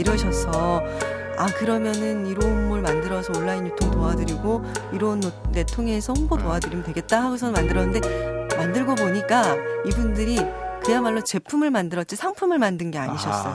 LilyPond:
<<
  \new Staff \with { instrumentName = "Grand piano" } { \time 4/4 \key fis \major \tempo 4 = 64 ais'8 dis''8 cis''8 cis''4 ais'8 ais'8 gis'8~ | gis'2.~ gis'8 r8 | ais'8 dis''8 cis''8 cis''8 ais'4 fis'8 b'8 | }
  \new Staff \with { instrumentName = "Grand piano" } { \clef bass \time 4/4 \key fis \major <fis, cis ais>8 r2. r8 | <gis, fis b>1 | <ais, fis cis'>1 | }
  \new DrumStaff \with { instrumentName = "Drums" } \drummode { \time 4/4 <hh bd>8 hh8 <hh ss>8 hh8 hh8 <hh bd>8 <hh ss>8 <hh ss>8 | <hh bd>8 hh8 <hh ss>8 hh16 bd16 hh8 <hh bd>8 <hh ss>8 <hh ss>8 | <hh bd>8 hh8 <hh ss>8 hh8 hh8 <hh bd>8 <hh ss>8 <hh ss>8 | }
>>